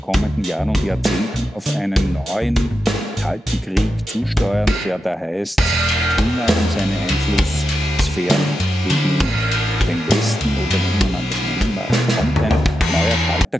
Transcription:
0.14 D2, kick, closed hi-hat
0.44 closed hi-hat
0.59 D2
0.75 kick, closed hi-hat
0.90 B1
1.04 snare, closed hi-hat
1.34 B1, closed hi-hat
1.66 D3, closed hi-hat
1.96 C#2, kick, closed hi-hat
2.26 closed hi-hat
2.42 C#2
2.56 kick, closed hi-hat
2.71 G#1
2.86 snare, closed hi-hat
3.17 G#1, closed hi-hat
3.46 A#1, closed hi-hat
3.77 A1, kick, closed hi-hat
4.07 closed hi-hat
4.22 A1
4.37 kick, closed hi-hat
4.53 G#1
4.67 kick, crash
5.58 E1, kick, crash
5.72 E1
5.89 ride
6.18 kick, ride
6.48 E2, snare, ride
6.78 G#1, ride
7.09 C#2, ride
7.38 D2, kick, ride
7.54 D2
7.69 ride
7.99 kick, ride
8.30 D3, snare, ride
8.60 F#2, ride
8.90 D3, ride
9.20 A1, kick, crash
9.35 A1
9.51 ride
9.81 kick, ride
10.10 A2, snare, ride
10.41 C#2, ride
10.70 F#2, ride
11.01 B1, kick, ride
11.15 B1
11.31 ride
11.61 kick, ride
11.90 B2, snare
12.08 snare
12.20 D2
12.36 mid tom
12.50 D2, floor tom
12.66 kick
12.81 E2, kick, crash
12.96 E2
13.11 ride
13.41 kick, ride

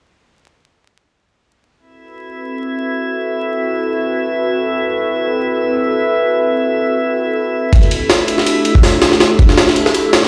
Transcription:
1.79 C4 E4 F#4 A4 B4 E5
7.73 A3 D4 E4 F#4 G4 A4, kick, ride
7.83 ride
7.91 ride
8.10 snare, ride
8.28 ride
8.38 snare
8.47 ride
8.65 ride
8.75 kick
8.83 snare, open hi-hat
9.02 snare, ride
9.12 snare
9.20 snare, ride
9.39 kick, ride
9.49 snare
9.57 snare, ride
9.68 snare
9.76 ride
9.86 snare
9.94 ride
10.13 snare, ride
10.23 snare

